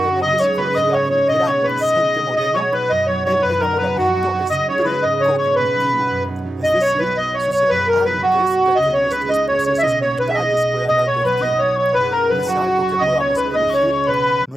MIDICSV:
0, 0, Header, 1, 4, 480
1, 0, Start_track
1, 0, Key_signature, 5, "major"
1, 0, Tempo, 354820
1, 319, Time_signature, 6, 3, 24, 8
1, 19561, End_track
2, 0, Start_track
2, 0, Title_t, "Tin whistle"
2, 0, Program_c, 0, 75
2, 0, Note_on_c, 0, 78, 83
2, 297, Note_on_c, 0, 87, 91
2, 317, Note_off_c, 0, 78, 0
2, 534, Note_on_c, 0, 85, 85
2, 554, Note_off_c, 0, 87, 0
2, 789, Note_on_c, 0, 83, 80
2, 809, Note_off_c, 0, 85, 0
2, 1010, Note_on_c, 0, 87, 93
2, 1030, Note_off_c, 0, 83, 0
2, 1264, Note_on_c, 0, 85, 77
2, 1284, Note_off_c, 0, 87, 0
2, 1496, Note_off_c, 0, 85, 0
2, 1504, Note_on_c, 0, 85, 78
2, 1754, Note_on_c, 0, 87, 84
2, 1774, Note_off_c, 0, 85, 0
2, 1984, Note_on_c, 0, 85, 76
2, 2004, Note_off_c, 0, 87, 0
2, 2235, Note_off_c, 0, 85, 0
2, 2242, Note_on_c, 0, 83, 73
2, 2462, Note_off_c, 0, 83, 0
2, 2471, Note_on_c, 0, 87, 95
2, 3149, Note_off_c, 0, 87, 0
2, 3203, Note_on_c, 0, 87, 81
2, 3429, Note_off_c, 0, 87, 0
2, 3438, Note_on_c, 0, 85, 77
2, 3519, Note_off_c, 0, 85, 0
2, 3685, Note_on_c, 0, 83, 68
2, 3910, Note_off_c, 0, 83, 0
2, 3933, Note_on_c, 0, 87, 83
2, 4155, Note_off_c, 0, 87, 0
2, 4169, Note_on_c, 0, 85, 72
2, 4393, Note_off_c, 0, 85, 0
2, 4409, Note_on_c, 0, 85, 76
2, 4643, Note_on_c, 0, 83, 79
2, 4663, Note_off_c, 0, 85, 0
2, 4771, Note_off_c, 0, 83, 0
2, 4779, Note_on_c, 0, 83, 56
2, 4882, Note_on_c, 0, 82, 81
2, 4902, Note_off_c, 0, 83, 0
2, 5370, Note_on_c, 0, 78, 73
2, 5390, Note_off_c, 0, 82, 0
2, 5785, Note_off_c, 0, 78, 0
2, 6085, Note_on_c, 0, 87, 86
2, 6312, Note_off_c, 0, 87, 0
2, 6556, Note_on_c, 0, 83, 73
2, 6788, Note_off_c, 0, 83, 0
2, 6802, Note_on_c, 0, 87, 89
2, 7255, Note_off_c, 0, 87, 0
2, 7292, Note_on_c, 0, 85, 76
2, 7530, Note_on_c, 0, 83, 79
2, 7550, Note_off_c, 0, 85, 0
2, 8493, Note_off_c, 0, 83, 0
2, 14731, Note_on_c, 0, 87, 94
2, 14953, Note_off_c, 0, 87, 0
2, 14970, Note_on_c, 0, 85, 88
2, 15204, Note_on_c, 0, 83, 81
2, 15224, Note_off_c, 0, 85, 0
2, 15438, Note_on_c, 0, 87, 92
2, 15459, Note_off_c, 0, 83, 0
2, 15904, Note_on_c, 0, 85, 82
2, 15924, Note_off_c, 0, 87, 0
2, 16139, Note_off_c, 0, 85, 0
2, 16147, Note_on_c, 0, 83, 80
2, 16379, Note_off_c, 0, 83, 0
2, 16391, Note_on_c, 0, 82, 87
2, 16621, Note_off_c, 0, 82, 0
2, 16635, Note_on_c, 0, 83, 78
2, 16870, Note_on_c, 0, 78, 81
2, 16890, Note_off_c, 0, 83, 0
2, 17330, Note_off_c, 0, 78, 0
2, 17338, Note_on_c, 0, 85, 83
2, 17564, Note_off_c, 0, 85, 0
2, 17572, Note_on_c, 0, 87, 86
2, 17653, Note_off_c, 0, 87, 0
2, 17769, Note_on_c, 0, 87, 63
2, 17827, Note_on_c, 0, 85, 84
2, 17848, Note_off_c, 0, 87, 0
2, 18061, Note_off_c, 0, 85, 0
2, 18069, Note_on_c, 0, 83, 72
2, 18299, Note_off_c, 0, 83, 0
2, 18307, Note_on_c, 0, 87, 86
2, 18534, Note_on_c, 0, 85, 76
2, 18554, Note_off_c, 0, 87, 0
2, 18769, Note_off_c, 0, 85, 0
2, 18777, Note_on_c, 0, 85, 81
2, 19034, Note_on_c, 0, 83, 78
2, 19055, Note_off_c, 0, 85, 0
2, 19561, Note_off_c, 0, 83, 0
2, 19561, End_track
3, 0, Start_track
3, 0, Title_t, "Accordion"
3, 0, Program_c, 1, 21
3, 0, Note_on_c, 1, 66, 96
3, 266, Note_off_c, 1, 66, 0
3, 298, Note_on_c, 1, 75, 118
3, 544, Note_on_c, 1, 73, 94
3, 557, Note_off_c, 1, 75, 0
3, 782, Note_on_c, 1, 71, 92
3, 800, Note_off_c, 1, 73, 0
3, 1027, Note_on_c, 1, 75, 101
3, 1039, Note_off_c, 1, 71, 0
3, 1266, Note_on_c, 1, 73, 93
3, 1282, Note_off_c, 1, 75, 0
3, 1467, Note_off_c, 1, 73, 0
3, 1487, Note_on_c, 1, 73, 89
3, 1727, Note_off_c, 1, 73, 0
3, 1735, Note_on_c, 1, 75, 106
3, 1996, Note_on_c, 1, 73, 84
3, 1997, Note_off_c, 1, 75, 0
3, 2212, Note_on_c, 1, 71, 80
3, 2248, Note_off_c, 1, 73, 0
3, 2451, Note_off_c, 1, 71, 0
3, 2453, Note_on_c, 1, 75, 98
3, 3176, Note_off_c, 1, 75, 0
3, 3197, Note_on_c, 1, 75, 109
3, 3450, Note_off_c, 1, 75, 0
3, 3458, Note_on_c, 1, 73, 84
3, 3694, Note_on_c, 1, 71, 82
3, 3700, Note_off_c, 1, 73, 0
3, 3919, Note_on_c, 1, 75, 98
3, 3939, Note_off_c, 1, 71, 0
3, 4145, Note_on_c, 1, 73, 81
3, 4147, Note_off_c, 1, 75, 0
3, 4376, Note_off_c, 1, 73, 0
3, 4396, Note_on_c, 1, 73, 88
3, 4621, Note_on_c, 1, 71, 102
3, 4651, Note_off_c, 1, 73, 0
3, 4871, Note_on_c, 1, 70, 81
3, 4884, Note_off_c, 1, 71, 0
3, 5104, Note_off_c, 1, 70, 0
3, 5112, Note_on_c, 1, 71, 86
3, 5370, Note_off_c, 1, 71, 0
3, 5388, Note_on_c, 1, 66, 83
3, 6052, Note_off_c, 1, 66, 0
3, 6092, Note_on_c, 1, 75, 105
3, 6316, Note_off_c, 1, 75, 0
3, 6339, Note_on_c, 1, 73, 89
3, 6560, Note_off_c, 1, 73, 0
3, 6571, Note_on_c, 1, 71, 81
3, 6800, Note_on_c, 1, 75, 96
3, 6820, Note_off_c, 1, 71, 0
3, 7041, Note_on_c, 1, 73, 80
3, 7055, Note_off_c, 1, 75, 0
3, 7252, Note_off_c, 1, 73, 0
3, 7272, Note_on_c, 1, 73, 77
3, 7506, Note_off_c, 1, 73, 0
3, 7517, Note_on_c, 1, 71, 96
3, 8433, Note_off_c, 1, 71, 0
3, 8974, Note_on_c, 1, 75, 113
3, 9219, Note_on_c, 1, 73, 94
3, 9223, Note_off_c, 1, 75, 0
3, 9456, Note_on_c, 1, 71, 89
3, 9465, Note_off_c, 1, 73, 0
3, 9700, Note_on_c, 1, 75, 100
3, 9703, Note_off_c, 1, 71, 0
3, 9932, Note_on_c, 1, 73, 90
3, 9945, Note_off_c, 1, 75, 0
3, 10152, Note_off_c, 1, 73, 0
3, 10172, Note_on_c, 1, 73, 90
3, 10407, Note_on_c, 1, 71, 113
3, 10421, Note_off_c, 1, 73, 0
3, 10653, Note_on_c, 1, 70, 95
3, 10659, Note_off_c, 1, 71, 0
3, 10877, Note_off_c, 1, 70, 0
3, 10889, Note_on_c, 1, 71, 94
3, 11115, Note_off_c, 1, 71, 0
3, 11129, Note_on_c, 1, 66, 102
3, 11844, Note_on_c, 1, 75, 111
3, 11873, Note_off_c, 1, 66, 0
3, 12090, Note_on_c, 1, 73, 86
3, 12096, Note_off_c, 1, 75, 0
3, 12328, Note_on_c, 1, 71, 93
3, 12339, Note_off_c, 1, 73, 0
3, 12574, Note_on_c, 1, 75, 109
3, 12578, Note_off_c, 1, 71, 0
3, 12797, Note_off_c, 1, 75, 0
3, 12826, Note_on_c, 1, 73, 95
3, 13043, Note_off_c, 1, 73, 0
3, 13063, Note_on_c, 1, 73, 90
3, 13226, Note_off_c, 1, 73, 0
3, 13235, Note_on_c, 1, 76, 84
3, 13294, Note_off_c, 1, 76, 0
3, 13295, Note_on_c, 1, 75, 115
3, 13517, Note_off_c, 1, 75, 0
3, 13554, Note_on_c, 1, 73, 95
3, 13767, Note_off_c, 1, 73, 0
3, 13792, Note_on_c, 1, 71, 87
3, 13916, Note_on_c, 1, 76, 76
3, 13917, Note_off_c, 1, 71, 0
3, 13999, Note_on_c, 1, 75, 101
3, 14011, Note_off_c, 1, 76, 0
3, 14673, Note_off_c, 1, 75, 0
3, 14721, Note_on_c, 1, 75, 108
3, 14973, Note_off_c, 1, 75, 0
3, 14975, Note_on_c, 1, 73, 88
3, 15219, Note_off_c, 1, 73, 0
3, 15223, Note_on_c, 1, 71, 86
3, 15447, Note_on_c, 1, 75, 99
3, 15463, Note_off_c, 1, 71, 0
3, 15674, Note_on_c, 1, 73, 84
3, 15695, Note_off_c, 1, 75, 0
3, 15916, Note_off_c, 1, 73, 0
3, 15936, Note_on_c, 1, 73, 86
3, 16150, Note_on_c, 1, 71, 102
3, 16156, Note_off_c, 1, 73, 0
3, 16390, Note_on_c, 1, 70, 85
3, 16406, Note_off_c, 1, 71, 0
3, 16634, Note_on_c, 1, 71, 83
3, 16646, Note_off_c, 1, 70, 0
3, 16876, Note_on_c, 1, 66, 90
3, 16888, Note_off_c, 1, 71, 0
3, 17599, Note_on_c, 1, 75, 117
3, 17622, Note_off_c, 1, 66, 0
3, 17825, Note_off_c, 1, 75, 0
3, 17855, Note_on_c, 1, 73, 90
3, 18073, Note_off_c, 1, 73, 0
3, 18094, Note_on_c, 1, 71, 87
3, 18333, Note_on_c, 1, 75, 101
3, 18336, Note_off_c, 1, 71, 0
3, 18575, Note_off_c, 1, 75, 0
3, 18589, Note_on_c, 1, 73, 85
3, 18817, Note_off_c, 1, 73, 0
3, 18837, Note_on_c, 1, 73, 76
3, 19050, Note_on_c, 1, 71, 92
3, 19066, Note_off_c, 1, 73, 0
3, 19561, Note_off_c, 1, 71, 0
3, 19561, End_track
4, 0, Start_track
4, 0, Title_t, "Harp"
4, 0, Program_c, 2, 46
4, 0, Note_on_c, 2, 42, 70
4, 83, Note_on_c, 2, 54, 50
4, 85, Note_on_c, 2, 59, 46
4, 95, Note_on_c, 2, 63, 52
4, 319, Note_on_c, 2, 49, 69
4, 387, Note_off_c, 2, 42, 0
4, 387, Note_off_c, 2, 54, 0
4, 547, Note_on_c, 2, 56, 48
4, 555, Note_on_c, 2, 61, 44
4, 558, Note_off_c, 2, 63, 0
4, 564, Note_on_c, 2, 63, 57
4, 756, Note_off_c, 2, 56, 0
4, 772, Note_on_c, 2, 56, 49
4, 780, Note_off_c, 2, 61, 0
4, 785, Note_on_c, 2, 61, 41
4, 790, Note_off_c, 2, 63, 0
4, 796, Note_on_c, 2, 63, 54
4, 1030, Note_on_c, 2, 44, 68
4, 1109, Note_off_c, 2, 49, 0
4, 1237, Note_off_c, 2, 56, 0
4, 1249, Note_on_c, 2, 56, 45
4, 1256, Note_off_c, 2, 61, 0
4, 1259, Note_off_c, 2, 63, 0
4, 1262, Note_on_c, 2, 61, 41
4, 1264, Note_on_c, 2, 63, 49
4, 1491, Note_off_c, 2, 56, 0
4, 1506, Note_on_c, 2, 56, 46
4, 1509, Note_off_c, 2, 61, 0
4, 1514, Note_off_c, 2, 63, 0
4, 1514, Note_on_c, 2, 61, 45
4, 1520, Note_on_c, 2, 63, 53
4, 1750, Note_on_c, 2, 47, 67
4, 1831, Note_off_c, 2, 44, 0
4, 1831, Note_off_c, 2, 56, 0
4, 1992, Note_on_c, 2, 56, 51
4, 1995, Note_off_c, 2, 59, 0
4, 1998, Note_off_c, 2, 63, 0
4, 2000, Note_on_c, 2, 59, 41
4, 2003, Note_on_c, 2, 63, 50
4, 2240, Note_off_c, 2, 56, 0
4, 2256, Note_on_c, 2, 56, 48
4, 2258, Note_off_c, 2, 59, 0
4, 2264, Note_on_c, 2, 59, 41
4, 2265, Note_off_c, 2, 63, 0
4, 2271, Note_on_c, 2, 63, 54
4, 2473, Note_off_c, 2, 47, 0
4, 2489, Note_on_c, 2, 47, 69
4, 2713, Note_off_c, 2, 56, 0
4, 2730, Note_on_c, 2, 56, 44
4, 2733, Note_off_c, 2, 59, 0
4, 2739, Note_off_c, 2, 63, 0
4, 2739, Note_on_c, 2, 59, 39
4, 2744, Note_on_c, 2, 63, 45
4, 2956, Note_off_c, 2, 56, 0
4, 2970, Note_on_c, 2, 56, 43
4, 2973, Note_off_c, 2, 59, 0
4, 2974, Note_off_c, 2, 63, 0
4, 2978, Note_on_c, 2, 59, 45
4, 2979, Note_on_c, 2, 63, 50
4, 3182, Note_off_c, 2, 47, 0
4, 3199, Note_on_c, 2, 47, 64
4, 3274, Note_off_c, 2, 56, 0
4, 3429, Note_on_c, 2, 54, 45
4, 3434, Note_off_c, 2, 59, 0
4, 3437, Note_off_c, 2, 63, 0
4, 3440, Note_on_c, 2, 59, 43
4, 3443, Note_on_c, 2, 63, 51
4, 3656, Note_off_c, 2, 54, 0
4, 3668, Note_on_c, 2, 54, 45
4, 3672, Note_off_c, 2, 59, 0
4, 3674, Note_off_c, 2, 63, 0
4, 3677, Note_on_c, 2, 59, 44
4, 3679, Note_on_c, 2, 63, 50
4, 3929, Note_on_c, 2, 42, 66
4, 3996, Note_off_c, 2, 47, 0
4, 4159, Note_off_c, 2, 54, 0
4, 4175, Note_on_c, 2, 54, 47
4, 4176, Note_off_c, 2, 59, 0
4, 4181, Note_on_c, 2, 59, 42
4, 4184, Note_off_c, 2, 63, 0
4, 4190, Note_on_c, 2, 63, 50
4, 4399, Note_off_c, 2, 54, 0
4, 4412, Note_on_c, 2, 54, 47
4, 4416, Note_off_c, 2, 59, 0
4, 4416, Note_off_c, 2, 63, 0
4, 4421, Note_on_c, 2, 59, 42
4, 4421, Note_on_c, 2, 63, 53
4, 4633, Note_off_c, 2, 42, 0
4, 4649, Note_on_c, 2, 42, 68
4, 4865, Note_off_c, 2, 54, 0
4, 4881, Note_off_c, 2, 59, 0
4, 4881, Note_on_c, 2, 54, 47
4, 4887, Note_on_c, 2, 59, 43
4, 4895, Note_off_c, 2, 63, 0
4, 4901, Note_on_c, 2, 63, 51
4, 5118, Note_off_c, 2, 54, 0
4, 5134, Note_off_c, 2, 59, 0
4, 5134, Note_on_c, 2, 54, 45
4, 5140, Note_off_c, 2, 63, 0
4, 5140, Note_on_c, 2, 59, 42
4, 5145, Note_on_c, 2, 63, 51
4, 5354, Note_off_c, 2, 42, 0
4, 5370, Note_on_c, 2, 42, 65
4, 5434, Note_off_c, 2, 61, 0
4, 5602, Note_off_c, 2, 54, 0
4, 5617, Note_off_c, 2, 59, 0
4, 5618, Note_on_c, 2, 54, 44
4, 5622, Note_on_c, 2, 59, 42
4, 5629, Note_off_c, 2, 63, 0
4, 5634, Note_on_c, 2, 63, 48
4, 5840, Note_off_c, 2, 54, 0
4, 5852, Note_on_c, 2, 54, 49
4, 5854, Note_off_c, 2, 59, 0
4, 5860, Note_on_c, 2, 59, 44
4, 5862, Note_off_c, 2, 63, 0
4, 5867, Note_on_c, 2, 63, 51
4, 6089, Note_on_c, 2, 49, 66
4, 6161, Note_off_c, 2, 42, 0
4, 6161, Note_off_c, 2, 54, 0
4, 6327, Note_on_c, 2, 56, 50
4, 6332, Note_off_c, 2, 63, 0
4, 6338, Note_on_c, 2, 63, 54
4, 6339, Note_on_c, 2, 61, 46
4, 6548, Note_off_c, 2, 56, 0
4, 6564, Note_on_c, 2, 56, 46
4, 6566, Note_off_c, 2, 61, 0
4, 6571, Note_on_c, 2, 61, 44
4, 6577, Note_off_c, 2, 63, 0
4, 6583, Note_on_c, 2, 63, 53
4, 6815, Note_on_c, 2, 44, 68
4, 6882, Note_off_c, 2, 49, 0
4, 7026, Note_off_c, 2, 56, 0
4, 7039, Note_on_c, 2, 56, 47
4, 7043, Note_off_c, 2, 61, 0
4, 7048, Note_on_c, 2, 61, 43
4, 7050, Note_off_c, 2, 63, 0
4, 7056, Note_on_c, 2, 63, 51
4, 7279, Note_off_c, 2, 56, 0
4, 7293, Note_off_c, 2, 61, 0
4, 7293, Note_on_c, 2, 56, 48
4, 7299, Note_on_c, 2, 61, 43
4, 7304, Note_off_c, 2, 63, 0
4, 7309, Note_on_c, 2, 63, 52
4, 7546, Note_on_c, 2, 47, 64
4, 7603, Note_off_c, 2, 44, 0
4, 7603, Note_off_c, 2, 56, 0
4, 7773, Note_on_c, 2, 54, 46
4, 7777, Note_off_c, 2, 59, 0
4, 7782, Note_off_c, 2, 63, 0
4, 7783, Note_on_c, 2, 59, 42
4, 7787, Note_on_c, 2, 63, 52
4, 7990, Note_off_c, 2, 54, 0
4, 8006, Note_on_c, 2, 54, 45
4, 8008, Note_off_c, 2, 59, 0
4, 8013, Note_on_c, 2, 59, 42
4, 8015, Note_off_c, 2, 63, 0
4, 8020, Note_on_c, 2, 63, 50
4, 8259, Note_on_c, 2, 42, 68
4, 8324, Note_off_c, 2, 47, 0
4, 8461, Note_off_c, 2, 54, 0
4, 8466, Note_on_c, 2, 54, 45
4, 8481, Note_off_c, 2, 59, 0
4, 8486, Note_on_c, 2, 59, 42
4, 8499, Note_off_c, 2, 63, 0
4, 8505, Note_on_c, 2, 63, 46
4, 8711, Note_off_c, 2, 54, 0
4, 8727, Note_on_c, 2, 54, 48
4, 8733, Note_off_c, 2, 59, 0
4, 8738, Note_on_c, 2, 59, 42
4, 8740, Note_off_c, 2, 63, 0
4, 8745, Note_on_c, 2, 63, 53
4, 8985, Note_on_c, 2, 35, 65
4, 8990, Note_on_c, 2, 47, 61
4, 9044, Note_off_c, 2, 42, 0
4, 9044, Note_off_c, 2, 54, 0
4, 9459, Note_on_c, 2, 54, 51
4, 9464, Note_off_c, 2, 59, 0
4, 9465, Note_off_c, 2, 63, 0
4, 9469, Note_on_c, 2, 59, 42
4, 9470, Note_on_c, 2, 63, 52
4, 9687, Note_off_c, 2, 54, 0
4, 9700, Note_on_c, 2, 54, 47
4, 9703, Note_off_c, 2, 59, 0
4, 9709, Note_off_c, 2, 63, 0
4, 9709, Note_on_c, 2, 59, 44
4, 9715, Note_on_c, 2, 63, 57
4, 10421, Note_on_c, 2, 42, 62
4, 10431, Note_on_c, 2, 30, 60
4, 10483, Note_off_c, 2, 35, 0
4, 10483, Note_off_c, 2, 47, 0
4, 10892, Note_off_c, 2, 54, 0
4, 10908, Note_on_c, 2, 54, 49
4, 10909, Note_off_c, 2, 59, 0
4, 10912, Note_off_c, 2, 63, 0
4, 10915, Note_on_c, 2, 59, 45
4, 10917, Note_on_c, 2, 63, 50
4, 11131, Note_off_c, 2, 54, 0
4, 11144, Note_on_c, 2, 54, 50
4, 11147, Note_off_c, 2, 59, 0
4, 11150, Note_off_c, 2, 63, 0
4, 11153, Note_on_c, 2, 59, 46
4, 11155, Note_on_c, 2, 63, 56
4, 11219, Note_off_c, 2, 61, 0
4, 11876, Note_on_c, 2, 49, 67
4, 11890, Note_on_c, 2, 37, 64
4, 11922, Note_off_c, 2, 30, 0
4, 11922, Note_off_c, 2, 42, 0
4, 11922, Note_off_c, 2, 54, 0
4, 12336, Note_on_c, 2, 56, 50
4, 12362, Note_on_c, 2, 61, 45
4, 12388, Note_off_c, 2, 63, 0
4, 12393, Note_on_c, 2, 63, 53
4, 12562, Note_off_c, 2, 56, 0
4, 12567, Note_on_c, 2, 56, 50
4, 12597, Note_off_c, 2, 61, 0
4, 12603, Note_on_c, 2, 61, 46
4, 12630, Note_off_c, 2, 63, 0
4, 12635, Note_on_c, 2, 63, 59
4, 13318, Note_on_c, 2, 35, 63
4, 13327, Note_on_c, 2, 47, 68
4, 13360, Note_off_c, 2, 37, 0
4, 13360, Note_off_c, 2, 49, 0
4, 13360, Note_off_c, 2, 56, 0
4, 13791, Note_on_c, 2, 56, 50
4, 13798, Note_off_c, 2, 59, 0
4, 13804, Note_off_c, 2, 63, 0
4, 13804, Note_on_c, 2, 59, 43
4, 13809, Note_on_c, 2, 63, 55
4, 14001, Note_off_c, 2, 56, 0
4, 14017, Note_on_c, 2, 56, 47
4, 14020, Note_off_c, 2, 59, 0
4, 14025, Note_on_c, 2, 59, 46
4, 14028, Note_off_c, 2, 63, 0
4, 14034, Note_on_c, 2, 63, 55
4, 14716, Note_off_c, 2, 35, 0
4, 14719, Note_off_c, 2, 47, 0
4, 14729, Note_on_c, 2, 35, 63
4, 14739, Note_on_c, 2, 47, 66
4, 14798, Note_off_c, 2, 56, 0
4, 15200, Note_on_c, 2, 54, 50
4, 15205, Note_off_c, 2, 63, 0
4, 15210, Note_on_c, 2, 63, 53
4, 15214, Note_off_c, 2, 59, 0
4, 15219, Note_on_c, 2, 59, 43
4, 15428, Note_off_c, 2, 54, 0
4, 15440, Note_on_c, 2, 54, 52
4, 15448, Note_off_c, 2, 63, 0
4, 15449, Note_off_c, 2, 59, 0
4, 15454, Note_on_c, 2, 59, 43
4, 15454, Note_on_c, 2, 63, 56
4, 16151, Note_on_c, 2, 30, 64
4, 16159, Note_on_c, 2, 42, 66
4, 16236, Note_off_c, 2, 35, 0
4, 16236, Note_off_c, 2, 47, 0
4, 16523, Note_off_c, 2, 61, 0
4, 16631, Note_off_c, 2, 54, 0
4, 16646, Note_off_c, 2, 59, 0
4, 16648, Note_on_c, 2, 54, 47
4, 16652, Note_on_c, 2, 59, 45
4, 16654, Note_off_c, 2, 63, 0
4, 16659, Note_on_c, 2, 63, 50
4, 16864, Note_off_c, 2, 54, 0
4, 16880, Note_on_c, 2, 54, 51
4, 16884, Note_off_c, 2, 59, 0
4, 16890, Note_off_c, 2, 63, 0
4, 16890, Note_on_c, 2, 59, 46
4, 16895, Note_on_c, 2, 63, 56
4, 17589, Note_on_c, 2, 37, 66
4, 17595, Note_on_c, 2, 49, 71
4, 17673, Note_off_c, 2, 30, 0
4, 17673, Note_off_c, 2, 42, 0
4, 17673, Note_off_c, 2, 54, 0
4, 18076, Note_on_c, 2, 56, 51
4, 18084, Note_off_c, 2, 63, 0
4, 18089, Note_on_c, 2, 61, 45
4, 18089, Note_on_c, 2, 63, 53
4, 18304, Note_off_c, 2, 56, 0
4, 18320, Note_on_c, 2, 56, 52
4, 18326, Note_off_c, 2, 61, 0
4, 18331, Note_on_c, 2, 61, 47
4, 18334, Note_off_c, 2, 63, 0
4, 18339, Note_on_c, 2, 63, 58
4, 19041, Note_on_c, 2, 47, 64
4, 19048, Note_on_c, 2, 35, 62
4, 19110, Note_off_c, 2, 37, 0
4, 19110, Note_off_c, 2, 49, 0
4, 19110, Note_off_c, 2, 56, 0
4, 19483, Note_on_c, 2, 54, 48
4, 19504, Note_off_c, 2, 59, 0
4, 19510, Note_on_c, 2, 59, 46
4, 19533, Note_off_c, 2, 63, 0
4, 19561, Note_off_c, 2, 35, 0
4, 19561, Note_off_c, 2, 47, 0
4, 19561, Note_off_c, 2, 54, 0
4, 19561, Note_off_c, 2, 59, 0
4, 19561, Note_off_c, 2, 61, 0
4, 19561, End_track
0, 0, End_of_file